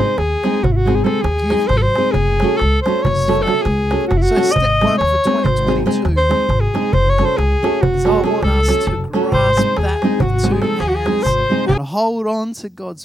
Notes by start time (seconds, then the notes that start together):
Already playing: G#3 C5
0.00 C4 D#4 G#4
0.08 darbuka tek
0.18 D#2 G#4, darbuka tek
0.43 G#3 C4 D#4 G#4, darbuka tek
0.54 darbuka tek
0.63 G#1 F#4, darbuka dum
0.72 E4
0.76 F#4
0.86 G#3 C4 D#4 G#4, darbuka tek
0.95 G#4
1.04 G#3 C4 D#4 G#4 A4, darbuka tek
1.15 darbuka tek
1.23 D#2 G#4, darbuka tek
1.50 G#3 C4 D#4 G#4, darbuka tek
1.59 darbuka tek
1.68 G#1 C5, darbuka tek, darbuka dum
1.77 A4
1.82 C5
1.96 G#3 C4 D#4 G#4, darbuka tek
2.06 darbuka tek
2.12 F#1 G#4, darbuka dum
2.28 darbuka tek
2.40 A3 C#4 F#4, darbuka tek
2.44 A4
2.50 darbuka tek
2.57 C#2 A4, darbuka tek
2.82 C5, darbuka tek
2.86 A3 C#4 F#4 A4
2.96 darbuka tek
3.02 F#1 C#5, darbuka dum
3.28 A3 C#4 F#4 A4, darbuka tek
3.42 A4
3.46 A3 C#4 F#4 A4, darbuka tek
3.57 darbuka tek
3.62 C#2 G#4, darbuka tek
3.91 A3 C#4 F#4 A4, darbuka tek
4.01 darbuka tek
4.07 F#1 F#4, darbuka tek, darbuka dum
4.17 E4
4.22 F#4
4.36 A3 C#4 F#4 A4, darbuka tek
4.47 darbuka tek
4.52 D#5, darbuka dum
4.56 G#1
4.69 darbuka tek
4.81 G#3 C4 D#4 G#4, darbuka tek
4.92 darbuka tek
4.98 D#2 C#5, darbuka tek
5.25 G#3 C4 D#4 G#4, darbuka tek
5.37 darbuka tek
5.43 G#1 C5, darbuka dum
5.67 G#3 C4 D#4 G#4, darbuka tek
5.86 G#3 C4 D#4 G#4, darbuka tek
5.96 darbuka tek
6.05 D#2, darbuka tek
6.17 C5
6.29 G#3 C4 D#4 G#4, darbuka tek
6.40 darbuka tek
6.49 G#1, darbuka tek, darbuka dum
6.61 G#4
6.74 G#3 C4 D#4 G#4, darbuka tek
6.84 darbuka tek
6.93 F#1 C5, darbuka dum
7.06 C#5, darbuka tek
7.18 A3 C#4 F#4 A4, darbuka tek
7.25 C5, darbuka tek
7.37 C#2 G#4, darbuka tek
7.52 darbuka tek
7.63 A3 C#4 F#4 A4, darbuka tek
7.74 darbuka tek
7.82 F#1 F#4, darbuka dum
7.94 darbuka tek
8.05 A3 C#4 F#4 A4, darbuka tek
8.15 darbuka tek
8.24 A3 C#4 F#4 G#4 A4, darbuka tek
8.42 C#2 A4, darbuka tek
8.56 darbuka tek
8.68 A3 C#4 F#4 A4, darbuka tek
8.78 darbuka tek
8.87 F#1, darbuka tek, darbuka dum
9.01 darbuka tek
9.13 A3 C#4 F#4 A4, darbuka tek
9.23 darbuka tek
9.32 G#1 C5, darbuka dum
9.45 darbuka tek
9.57 G#3 C4 D#4 G#4, darbuka tek
9.68 darbuka tek
9.77 D#2 G#4, darbuka tek
10.02 G#3 C4 D#4 G#4, darbuka tek
10.11 darbuka tek
10.20 G#1 F#4, darbuka dum
10.43 G#3 C4 D#4 G#4, darbuka tek
10.52 G#4
10.61 G#3 C4 D#4 G#4 A4, darbuka tek
10.71 darbuka tek
10.79 D#2 G#4, darbuka tek
10.88 F#4
10.95 G#4
11.06 G#3 C4 D#4 G#4, darbuka tek
11.16 darbuka tek
11.23 G#1 C5, darbuka tek, darbuka dum
11.50 G#3 C4 D#4 G#4
11.60 darbuka tek
11.67 F#1 G#4, darbuka dum